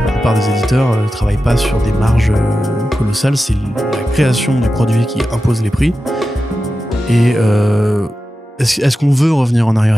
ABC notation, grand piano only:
X:1
M:4/4
L:1/8
Q:"Swing 16ths" 1/4=105
K:Gblyd
V:1 name="Grand piano"
[B,DAf]4- [B,DAf] [B,DFA]3 | [CDFA]4- [CDFA] [CDFA]3 | [CDFA]4- [CDFA] [CDFA]3 | [G,B,DF]8 |]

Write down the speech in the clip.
La plupart des éditeurs euh, travaillent pas sur des marges euh, colossales. C'est la création du produit qui impose les prix. Et euh, est-ce qu'on veut revenir en arrière?